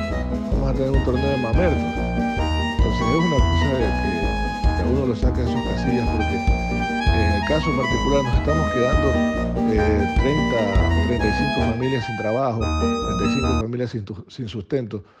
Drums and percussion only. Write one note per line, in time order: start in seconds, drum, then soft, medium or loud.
0.01 snare soft
0.10 snare soft
0.33 snare soft
0.43 snare soft
0.52 kick medium
0.52 snare soft
0.74 snare soft
0.84 snare soft
0.94 kick loud
1.05 snare soft
1.16 snare soft
1.25 snare soft
1.34 snare soft
1.53 kick medium
1.66 snare soft
1.77 snare soft
1.87 snare soft
1.95 snare soft
2.18 snare soft
2.28 snare soft
2.37 kick medium
2.37 snare soft
2.70 snare soft
2.79 kick loud
2.89 snare soft
3.00 snare soft
3.10 snare soft
3.20 snare soft
3.39 kick loud
3.51 snare soft
3.62 snare soft
3.71 snare soft
3.82 snare soft
3.93 snare soft
4.14 snare soft
4.22 kick medium
4.22 snare soft
4.34 snare soft
4.46 snare soft
4.54 snare soft
4.64 kick loud
4.75 snare soft
4.85 snare soft
4.94 snare soft
5.03 snare soft
5.22 kick medium
5.33 snare soft
5.44 snare soft
5.54 snare soft
5.64 snare soft
5.87 snare soft
5.96 snare soft
6.05 kick medium
6.05 snare soft
6.27 snare soft
6.38 snare soft
6.47 kick loud
6.57 snare soft
6.68 snare soft
6.77 snare soft
6.87 snare soft
7.07 kick loud
7.18 snare soft
7.29 snare soft
7.48 snare soft
7.71 snare soft
7.81 snare soft
7.91 kick medium
7.91 snare soft
8.14 snare soft
8.24 snare soft
8.33 kick medium
8.44 snare soft
8.55 snare soft
8.65 snare soft
8.74 snare soft
8.92 kick medium
9.04 snare soft
9.15 snare soft
9.25 snare soft
9.35 snare soft
9.57 snare soft
9.67 snare soft
9.76 kick medium
9.76 snare soft
9.97 snare soft
10.07 snare soft
10.16 kick loud
10.27 snare soft
10.37 snare soft
10.46 snare soft
10.56 snare soft
10.75 kick loud
10.87 snare soft
10.98 snare soft
11.18 snare soft
11.29 snare soft
11.40 snare soft
11.51 snare soft
11.60 snare soft